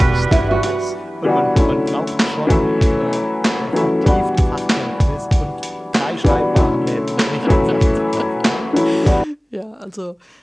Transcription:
Already playing: E3 G3 B3 D4 F#4 B4
0.00 E1, kick, closed hi-hat
0.31 G1 E4, kick, closed hi-hat
0.51 F#4
0.63 F#4, closed hi-hat
1.24 E3 G3 B3 D4
1.29 F#4
1.54 D3 F#3 A3 C#4, kick, closed hi-hat
1.59 E4
1.87 closed hi-hat
2.07 closed hi-hat
2.20 snare, clap, closed hi-hat
2.47 E3 F#3 A3 C#4, kick, closed hi-hat
2.51 E4
2.81 kick, closed hi-hat
3.13 closed hi-hat
3.44 snare, clap, closed hi-hat
3.73 E3 F#3 A3 C#4, closed hi-hat
3.78 E4
4.04 E3 G3 B3 D4, kick, closed hi-hat
4.08 F#4
4.37 kick, closed hi-hat
4.58 closed hi-hat
4.70 snare, clap, closed hi-hat
5.00 kick, closed hi-hat
5.31 kick, closed hi-hat
5.63 closed hi-hat
5.94 snare, clap, closed hi-hat
6.24 E3 G3 B3 D4, kick, closed hi-hat
6.29 F#4
6.55 D3 F#3 A3 C#4, kick, closed hi-hat
6.59 E4
6.87 closed hi-hat
7.08 closed hi-hat
7.19 snare, clap, closed hi-hat
7.47 E3 F#3 A3 C#4, kick, closed hi-hat
7.51 E4
7.81 kick, closed hi-hat
8.13 closed hi-hat
8.44 snare, clap, closed hi-hat
8.73 E3 F#3 A3 C#4, closed hi-hat
8.78 E4
9.04 E3 G3 B3 D4, kick, closed hi-hat
9.09 F#4

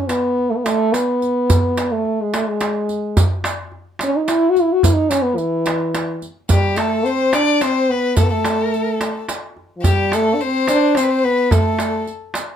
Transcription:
0.00 C#4
0.08 B3, riq, darbuka tek
0.38 darbuka ka
0.51 A3
0.56 B3
0.65 A3, riq, darbuka tek
0.93 B3, riq, darbuka tek
1.22 riq, darbuka ka
1.50 riq, darbuka dum
1.77 riq, darbuka tek
1.92 A3
2.05 darbuka ka
2.21 G#3
2.34 A3, riq, darbuka tek
2.48 G#3
2.60 riq, darbuka tek
2.89 riq, darbuka ka
3.17 riq, darbuka dum
3.44 riq, darbuka tek
3.72 darbuka ka
3.99 riq, darbuka tek
4.04 C#4
4.16 D#4
4.23 D#4
4.28 E4, riq, darbuka tek
4.50 F#4
4.55 riq, darbuka ka
4.62 E4
4.73 F#4
4.83 E4, riq, darbuka dum
4.93 D#4
5.10 C#4, riq, darbuka tek
5.22 B3
5.36 E3, riq, darbuka ka
5.66 riq, darbuka tek
5.95 riq, darbuka tek
6.22 riq, darbuka ka
6.49 G3 G4, riq, darbuka dum
6.76 A3 A4, riq, darbuka tek
7.06 C4 C5, riq
7.33 D4 D5, riq, darbuka tek
7.61 C4 C5, riq, darbuka tek
7.89 B3 B4, darbuka ka
8.17 A3 A4, riq, darbuka dum
8.23 B3
8.30 A3 A4
8.45 riq, darbuka tek
8.74 riq
9.01 riq, darbuka tek
9.29 riq, darbuka tek
9.57 darbuka ka
9.77 F3
9.83 G3 G4, riq, darbuka dum
10.12 A3 A4, riq, darbuka tek
10.35 D4
10.41 C4 C5, riq
10.68 D4, riq, darbuka tek
10.95 C4 C5, riq, darbuka tek
11.03 B4
11.10 C5
11.24 B3 B4, darbuka ka
11.51 A3 A4, riq, darbuka dum
11.79 riq, darbuka tek
12.07 riq, darbuka ka
12.34 riq, darbuka tek

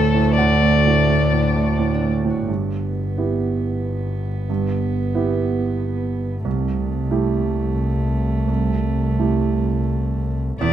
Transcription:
Already playing: D2 A2 A3 D4 F#4 A4 D5 A5 B5 C6
0.14 A2
0.19 F#4
0.36 D2 D4 D5 F#5
0.54 A4
0.62 A3
0.72 F#4
0.86 A2 D4
1.07 A3 F#4
1.25 D5
1.32 A2
1.42 D4
1.56 A3
1.60 F#4
1.77 A2 D5
1.94 D4
2.02 A3
2.25 A2
2.30 F#4
2.48 G1 G2 B3
3.18 B3 E4 G4
4.50 G2
5.15 B3 E4 G4
6.45 C2 A3
7.11 A3 E4 G4
8.48 C2
9.19 A3 E4 G4
10.61 E1 E2 G3 E4 D5

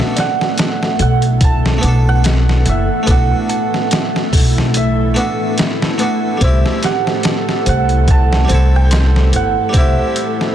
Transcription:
Already playing: E3 A3 B3 D4 E4 F#4 A4 E5
0.00 snare
0.16 D5 F#5, snare, closed hi-hat
0.41 snare
0.58 snare, closed hi-hat
0.83 snare
0.99 B1 A4 F#5, closed hi-hat
1.22 closed hi-hat
1.41 A5, kick, closed hi-hat
1.66 snare
1.78 A3 B3
1.83 B1 D4, closed hi-hat
1.88 A4
2.09 F#5
2.24 F#5, snare, closed hi-hat
2.49 snare
2.66 F#1 E5, closed hi-hat
3.03 A3 B3 A4
3.07 B1 D4 F#5, kick, closed hi-hat
3.13 F#4
3.49 A5, closed hi-hat
3.74 snare
3.91 snare, closed hi-hat
4.16 snare
4.33 B1 A4, kick, open hi-hat
4.58 snare
4.74 E5, closed hi-hat
5.14 A3 B3 D4, closed hi-hat
5.19 F#4
5.58 snare, closed hi-hat
5.82 snare
5.98 A3 B3 D4, closed hi-hat
6.03 F#4
6.38 C2 G3 C4, kick, closed hi-hat
6.42 E4 C5 E5
6.47 G4
6.66 snare
6.83 G4 F#5, snare, closed hi-hat
7.07 snare
7.23 snare, closed hi-hat
7.49 snare
7.66 C2 C5 F#5, closed hi-hat
7.89 closed hi-hat
8.08 A5, kick, closed hi-hat
8.33 snare
8.45 G3 C4
8.49 C2 E4, closed hi-hat
8.54 A4
8.76 G5
8.91 C6, snare, closed hi-hat
9.16 snare
9.33 G1 F#5, closed hi-hat
9.69 G3 C4
9.74 C2 E4 C5 E5, kick, closed hi-hat
9.80 G4
10.16 E6, closed hi-hat
10.41 snare

